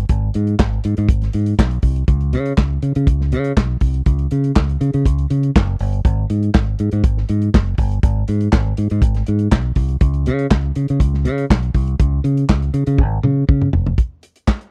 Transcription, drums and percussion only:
0.09 kick loud
0.09 closed hi-hat medium
0.34 closed hi-hat medium
0.47 closed hi-hat soft
0.59 kick loud
0.59 snare loud
0.59 clap medium
0.84 closed hi-hat medium
0.97 closed hi-hat soft
1.09 kick loud
1.09 closed hi-hat medium
1.22 snare soft
1.22 closed hi-hat soft
1.33 closed hi-hat medium
1.46 closed hi-hat soft
1.59 kick loud
1.59 snare loud
1.59 clap loud
1.71 closed hi-hat soft
1.82 kick loud
1.82 open hi-hat medium
1.96 closed hi-hat soft
2.08 kick loud
2.08 closed hi-hat medium
2.21 closed hi-hat soft
2.33 closed hi-hat medium
2.46 closed hi-hat soft
2.58 kick loud
2.58 snare loud
2.58 clap medium
2.82 closed hi-hat medium
2.95 closed hi-hat medium
3.07 kick loud
3.07 closed hi-hat medium
3.21 snare soft
3.32 closed hi-hat medium
3.44 closed hi-hat soft
3.57 kick loud
3.57 snare loud
3.57 clap medium
3.81 kick medium
3.81 open hi-hat medium
3.94 closed hi-hat soft
4.06 kick loud
4.06 closed hi-hat medium
4.19 closed hi-hat soft
4.31 closed hi-hat medium
4.44 closed hi-hat soft
4.56 kick loud
4.56 snare loud
4.56 clap medium
4.69 closed hi-hat soft
4.81 closed hi-hat medium
4.94 closed hi-hat soft
5.06 kick loud
5.06 closed hi-hat medium
5.19 closed hi-hat soft
5.30 closed hi-hat medium
5.43 closed hi-hat soft
5.56 kick loud
5.56 snare loud
5.56 clap loud
5.79 open hi-hat medium
5.93 closed hi-hat soft
6.05 kick loud
6.05 closed hi-hat medium
6.30 closed hi-hat medium
6.43 closed hi-hat soft
6.54 kick loud
6.54 snare loud
6.54 clap medium
6.79 closed hi-hat medium
6.92 closed hi-hat medium
7.04 kick loud
7.04 closed hi-hat medium
7.18 snare soft
7.29 closed hi-hat medium
7.42 closed hi-hat soft
7.54 kick loud
7.54 snare loud
7.54 clap medium
7.78 kick loud
7.78 open hi-hat medium
7.91 closed hi-hat soft
8.03 kick loud
8.03 closed hi-hat medium
8.28 closed hi-hat medium
8.41 closed hi-hat soft
8.53 kick loud
8.53 snare loud
8.53 clap medium
8.77 closed hi-hat medium
8.90 closed hi-hat medium
9.02 kick loud
9.02 closed hi-hat medium
9.15 snare soft
9.15 closed hi-hat soft
9.27 closed hi-hat medium
9.39 closed hi-hat soft
9.52 kick loud
9.52 snare loud
9.52 clap medium
9.75 kick medium
9.75 open hi-hat medium
9.89 closed hi-hat soft
10.01 kick loud
10.01 closed hi-hat medium
10.14 closed hi-hat soft
10.26 closed hi-hat medium
10.39 closed hi-hat soft
10.51 kick loud
10.51 snare loud
10.51 clap medium
10.75 closed hi-hat medium
10.88 closed hi-hat medium
11.00 kick loud
11.00 closed hi-hat medium
11.14 snare soft
11.25 closed hi-hat medium
11.38 closed hi-hat soft
11.50 kick loud
11.50 snare loud
11.50 clap medium
11.63 closed hi-hat soft
11.74 kick loud
11.74 open hi-hat medium
11.87 closed hi-hat soft
12.00 kick loud
12.00 closed hi-hat medium
12.25 closed hi-hat medium
12.37 closed hi-hat soft
12.49 kick loud
12.49 snare loud
12.49 clap medium
12.62 closed hi-hat soft
12.74 closed hi-hat medium
12.87 closed hi-hat medium
12.98 kick loud
12.98 high tom medium
13.23 mid tom medium
13.49 kick loud
13.62 mid tom medium
13.73 floor tom loud
13.87 floor tom medium
13.98 kick loud
13.98 closed hi-hat medium
14.23 closed hi-hat medium
14.36 closed hi-hat soft
14.48 kick loud
14.48 snare medium
14.48 clap medium
14.61 closed hi-hat soft

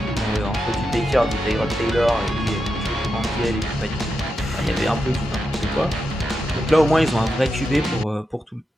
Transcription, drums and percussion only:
0.16 kick loud
0.16 snare loud
0.16 crash medium
0.36 kick medium
0.54 kick loud
0.54 crash medium
0.74 kick loud
0.92 kick loud
0.92 snare loud
0.92 crash medium
1.12 kick loud
1.31 kick loud
1.31 crash medium
1.51 kick medium
1.70 kick loud
1.70 snare loud
1.70 crash medium
1.89 kick medium
2.09 kick loud
2.09 crash medium
2.28 kick medium
2.47 kick loud
2.47 snare loud
2.47 crash medium
2.66 kick medium
2.85 kick loud
2.85 crash medium
3.05 kick medium
3.24 kick loud
3.24 snare loud
3.24 crash medium
3.44 snare medium
3.62 kick loud
3.62 crash medium
3.81 crash medium
3.99 snare loud
3.99 crash medium
4.19 kick loud
4.19 crash medium
4.38 kick loud
4.38 crash medium
4.57 crash medium
4.67 kick loud
4.76 snare loud
4.76 crash loud
4.95 crash medium
5.14 kick medium
5.14 crash medium
5.34 kick loud
5.34 crash medium
5.53 snare loud
5.53 crash medium
5.63 kick loud
5.72 crash medium
5.91 kick loud
5.91 crash medium
6.10 crash medium
6.20 kick loud
6.29 snare loud
6.29 crash loud
6.49 kick loud
6.49 crash medium
6.69 kick loud
6.69 crash medium
6.88 crash medium
7.07 snare loud
7.07 crash medium
7.27 kick loud
7.27 crash medium
7.46 kick loud
7.46 crash loud
7.66 crash medium
7.75 kick loud
7.84 snare loud
7.84 crash medium

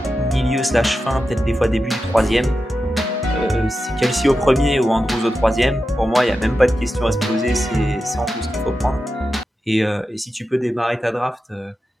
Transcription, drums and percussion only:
0.05 closed hi-hat medium
0.31 kick loud
0.31 closed hi-hat loud
0.58 closed hi-hat medium
0.84 snare loud
0.84 clap medium
0.84 closed hi-hat medium
1.11 kick medium
1.11 closed hi-hat medium
1.37 kick loud
1.37 closed hi-hat medium
1.64 kick loud
1.64 closed hi-hat medium
1.90 snare loud
1.90 clap loud
1.90 closed hi-hat loud
2.17 kick medium
2.17 open hi-hat medium
2.44 kick loud
2.44 closed hi-hat loud
2.70 kick medium
2.70 closed hi-hat medium
2.97 snare loud
2.97 clap medium
2.97 closed hi-hat medium
3.23 kick medium
3.23 closed hi-hat medium
3.50 kick loud
3.50 closed hi-hat medium
3.76 closed hi-hat medium
4.03 snare loud
4.03 clap loud
4.03 closed hi-hat loud
4.30 closed hi-hat medium
4.56 kick loud
4.56 closed hi-hat loud
4.82 closed hi-hat medium
5.09 snare loud
5.09 clap medium
5.09 closed hi-hat medium
5.35 kick medium
5.35 closed hi-hat medium
5.62 kick loud
5.62 closed hi-hat medium
5.89 kick medium
5.89 closed hi-hat medium
6.15 snare loud
6.15 clap loud
6.15 closed hi-hat loud
6.42 kick medium
6.42 closed hi-hat medium
6.68 kick loud
6.68 closed hi-hat loud
6.95 kick medium
6.95 closed hi-hat medium
7.22 snare loud
7.22 clap medium
7.22 closed hi-hat medium
7.48 kick loud
7.48 closed hi-hat medium
7.74 kick loud
7.74 closed hi-hat medium
8.01 closed hi-hat medium
8.27 snare loud
8.27 clap medium
8.27 closed hi-hat loud
8.54 closed hi-hat medium
8.80 kick loud
8.80 closed hi-hat loud
9.07 closed hi-hat medium
9.34 snare loud
9.34 clap medium
9.34 closed hi-hat medium

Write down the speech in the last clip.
milieu slash fin, peut-être des fois début du troisième. Euh, c'est Kelsey au premier ou Andrews au troisième. Pour moi, il n'y a même pas de question à se poser, c'est Andrews qu'il faut prendre. Et, euh, et, si tu peux démarrer ta draft euh,